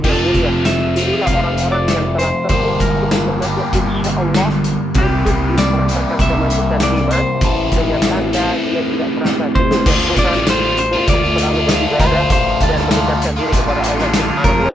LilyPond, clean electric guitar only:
\new Staff \with { instrumentName = "Clean electric guitar" } { \time 4/4 \key d \minor \tempo 4 = 98 a'4 e''4 f''8. d''8. c''8 | c''8 bes'2. r8 | g'4 d''4 e''4 d''8 c''8~ | c''2. r8 c''8~ |
c''8 d''8 c''8 c''8 d''4 r8 c''8 | c''8 a'4 r2 bes'8 | }